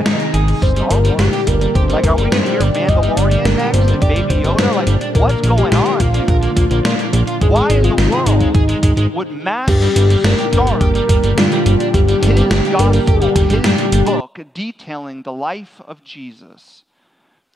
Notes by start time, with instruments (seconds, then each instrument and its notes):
Already playing: analog synth pad C3 D#3 G#3 D#4 G#4
0.06 analog synth bass G#2, clean electric guitar D#4, snare, closed hi-hat
0.20 closed hi-hat
0.34 analog synth bass G#1, clean electric guitar G#4, closed hi-hat
0.48 closed hi-hat
0.62 analog synth bass G1, analog synth pad A#2 D3 G3 D4 G4, overdriven electric guitar G3, soft synth lead C5, kick, closed hi-hat
0.76 overdriven electric guitar G3, closed hi-hat
0.90 analog synth bass G1, overdriven electric guitar G3, soft synth lead A#4, closed hi-hat
1.05 overdriven electric guitar G3, closed hi-hat
1.19 analog synth bass G1, overdriven electric guitar D4, soft synth lead G4, snare, closed hi-hat
1.33 overdriven electric guitar G4, closed hi-hat
1.47 analog synth bass G1, overdriven electric guitar G3, soft synth lead A#4, kick, closed hi-hat
1.61 overdriven electric guitar G3, closed hi-hat
1.75 analog synth bass G1, overdriven electric guitar G4, soft synth lead C5, kick, closed hi-hat
1.89 overdriven electric guitar G3, closed hi-hat
2.04 analog synth bass G1, overdriven electric guitar G3, soft synth lead A#4, kick, closed hi-hat
2.18 analog synth bass G1, overdriven electric guitar G3, closed hi-hat
2.32 analog synth bass G2, overdriven electric guitar D4, soft synth lead C5, snare, closed hi-hat
2.46 overdriven electric guitar G3, closed hi-hat
2.60 analog synth bass G1, overdriven electric guitar G3, soft synth lead D5, closed hi-hat
2.74 overdriven electric guitar D4, closed hi-hat
2.88 analog synth bass G1, overdriven electric guitar G3, soft synth lead D#5, kick, closed hi-hat
3.03 overdriven electric guitar G3, closed hi-hat
3.17 analog synth bass G1, overdriven electric guitar G3, soft synth lead D5, closed hi-hat
3.31 overdriven electric guitar G3, closed hi-hat
3.45 analog synth bass G1, overdriven electric guitar D4, soft synth lead A#4, snare, closed hi-hat
3.59 overdriven electric guitar G4, closed hi-hat
3.73 analog synth bass G1, overdriven electric guitar G3, soft synth lead C5, closed hi-hat
3.88 overdriven electric guitar G3, closed hi-hat
4.02 analog synth bass G1, overdriven electric guitar G4, soft synth lead D5, kick, closed hi-hat
4.16 overdriven electric guitar G3, closed hi-hat
4.30 analog synth bass G1, overdriven electric guitar G3, soft synth lead C5, kick, closed hi-hat
4.44 analog synth bass G1, overdriven electric guitar G3, closed hi-hat
4.58 analog synth bass G2, overdriven electric guitar D4, snare, closed hi-hat
4.73 overdriven electric guitar G3, closed hi-hat
4.87 analog synth bass G1, overdriven electric guitar G3, closed hi-hat
5.01 overdriven electric guitar D4, closed hi-hat
5.15 analog synth bass A#1, analog synth pad D3 F3 F4, overdriven electric guitar A#3, soft synth lead A#4, kick, closed hi-hat
5.29 overdriven electric guitar A#3, closed hi-hat
5.43 analog synth bass A#1, overdriven electric guitar A#3, closed hi-hat
5.57 overdriven electric guitar A#3, soft synth lead G4, closed hi-hat
5.72 analog synth bass A#1, overdriven electric guitar F4, snare, closed hi-hat
5.86 overdriven electric guitar A#4, closed hi-hat
6.00 analog synth bass A#1, overdriven electric guitar A#3, soft synth lead F4, kick, closed hi-hat
6.14 overdriven electric guitar A#3, closed hi-hat
6.28 analog synth bass A#1, overdriven electric guitar A#4, kick, closed hi-hat
6.42 overdriven electric guitar A#3, closed hi-hat
6.56 analog synth bass A#1, overdriven electric guitar A#3, kick, closed hi-hat
6.71 analog synth bass A#1, overdriven electric guitar A#3, closed hi-hat
6.85 analog synth bass A#2, overdriven electric guitar F4, snare, closed hi-hat
6.99 overdriven electric guitar A#3, closed hi-hat
7.13 analog synth bass A#1, overdriven electric guitar A#3, closed hi-hat
7.27 overdriven electric guitar F4, closed hi-hat
7.41 analog synth bass G#1, analog synth pad G#2 C3 D#3 C4 D#4, overdriven electric guitar G#3, soft synth lead G#4, kick, closed hi-hat
7.56 overdriven electric guitar G#3, closed hi-hat
7.70 analog synth bass G#1, overdriven electric guitar G#3, closed hi-hat
7.84 overdriven electric guitar G#3, soft synth lead F4, closed hi-hat
7.98 analog synth bass G#1, overdriven electric guitar D#4, snare, closed hi-hat
8.12 overdriven electric guitar G#4, closed hi-hat
8.26 analog synth bass G#1, overdriven electric guitar G#3, soft synth lead D#4, closed hi-hat
8.40 overdriven electric guitar G#3, kick, closed hi-hat
8.55 analog synth bass G#1, soft synth lead D#4, overdriven electric guitar G#4, kick, closed hi-hat
8.69 overdriven electric guitar G#3, closed hi-hat
8.83 analog synth bass G#1, overdriven electric guitar G#3, kick, closed hi-hat
8.97 analog synth bass G#1, overdriven electric guitar G#3, closed hi-hat
9.68 analog synth bass G1, analog synth pad A#2 D3 G3 D4 G4, overdriven electric guitar G3, soft synth lead G4, kick, closed hi-hat, crash
9.82 overdriven electric guitar G3, closed hi-hat
9.96 analog synth bass G1, overdriven electric guitar G3, closed hi-hat
10.10 overdriven electric guitar G3, closed hi-hat
10.24 analog synth bass G1, overdriven electric guitar D4, soft synth lead A#4, snare, closed hi-hat
10.39 overdriven electric guitar G4, closed hi-hat
10.53 analog synth bass G1, overdriven electric guitar G3, kick, closed hi-hat
10.67 overdriven electric guitar G3, closed hi-hat
10.81 analog synth bass G1, overdriven electric guitar G4, soft synth lead A#4, kick, closed hi-hat
10.95 overdriven electric guitar G3, closed hi-hat
11.09 analog synth bass G1, overdriven electric guitar G3, kick, closed hi-hat
11.23 analog synth bass G1, overdriven electric guitar G3, closed hi-hat
11.38 analog synth bass G2, overdriven electric guitar D4, soft synth lead F4, snare, closed hi-hat
11.52 overdriven electric guitar G3, closed hi-hat
11.66 analog synth bass G1, overdriven electric guitar G3, closed hi-hat
11.80 overdriven electric guitar D4, closed hi-hat
11.94 analog synth bass G1, overdriven electric guitar G3, soft synth lead G4, kick, closed hi-hat
12.09 overdriven electric guitar G3, closed hi-hat
12.22 analog synth bass G1, overdriven electric guitar G3, closed hi-hat
12.37 overdriven electric guitar G3, closed hi-hat
12.51 analog synth bass G1, overdriven electric guitar D4, snare, closed hi-hat
12.65 overdriven electric guitar G4, closed hi-hat
12.79 analog synth bass G1, overdriven electric guitar G3, soft synth lead A#4, closed hi-hat
12.93 overdriven electric guitar G3, closed hi-hat
13.07 analog synth bass G1, soft synth lead G4, overdriven electric guitar G4, kick, closed hi-hat
13.22 overdriven electric guitar G3, closed hi-hat
13.36 analog synth bass G1, overdriven electric guitar G3, kick, closed hi-hat
13.50 analog synth bass G1, overdriven electric guitar G3, closed hi-hat
13.64 analog synth bass G2, overdriven electric guitar D4, soft synth lead G4, snare, closed hi-hat
13.78 overdriven electric guitar G3, closed hi-hat
13.92 analog synth bass G1, overdriven electric guitar G3, closed hi-hat
14.07 overdriven electric guitar D4, closed hi-hat